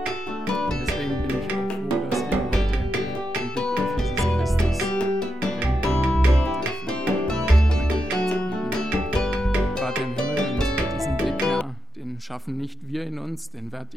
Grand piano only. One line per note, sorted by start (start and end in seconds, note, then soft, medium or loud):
0.00 0.20 F#4 medium
0.00 0.20 F#5 medium
0.27 0.44 A3 medium
0.27 0.44 A4 medium
0.48 0.65 D4 medium
0.48 0.65 D5 medium
0.69 1.02 B3 medium
0.69 1.02 B4 medium
1.09 1.43 D4 medium
1.09 1.43 D5 medium
1.50 1.84 G3 medium
1.50 1.85 G4 medium
1.91 2.25 B3 medium
1.91 2.25 B4 medium
2.32 2.50 G4 medium
2.32 2.50 G5 medium
2.53 2.87 G3 medium
2.53 2.87 G4 medium
2.95 3.12 B3 medium
2.95 3.12 B4 medium
3.16 3.49 G4 medium
3.16 3.49 G5 medium
3.57 3.74 B3 medium
3.57 3.74 B4 medium
3.77 3.94 D4 medium
3.77 3.94 D5 medium
3.98 4.32 B3 medium
3.98 4.32 B4 medium
4.40 4.73 E4 medium
4.40 4.73 E5 medium
4.81 5.15 G3 medium
4.81 5.15 G4 medium
5.22 5.56 B3 medium
5.22 5.56 B4 medium
5.64 5.80 G4 medium
5.64 5.80 G5 medium
5.84 6.18 G3 medium
5.84 6.18 G4 medium
6.25 6.42 C4 medium
6.25 6.42 C5 medium
6.46 6.79 G4 medium
6.46 6.80 G5 medium
6.87 7.04 C4 medium
6.87 7.04 C5 medium
7.08 7.25 D4 medium
7.08 7.25 D5 medium
7.29 7.62 A3 medium
7.29 7.62 A4 medium
7.70 8.03 D4 medium
7.70 8.03 D5 medium
8.11 8.45 F#3 medium
8.11 8.45 F#4 medium
8.52 8.86 A3 medium
8.52 8.86 A4 medium
8.93 9.10 G4 medium
8.93 9.10 G5 medium
9.14 9.48 G3 medium
9.14 9.48 G4 medium
9.55 9.72 B3 medium
9.55 9.72 B4 medium
9.76 10.09 G4 medium
9.76 10.10 G5 medium
10.17 10.34 B3 medium
10.17 10.34 B4 medium
10.38 10.55 D4 medium
10.38 10.55 D5 medium
10.59 10.92 C#4 medium
10.59 10.92 C#5 medium
10.99 11.33 E4 medium
10.99 11.33 E5 medium
11.40 11.61 G3 medium
11.40 11.61 G4 medium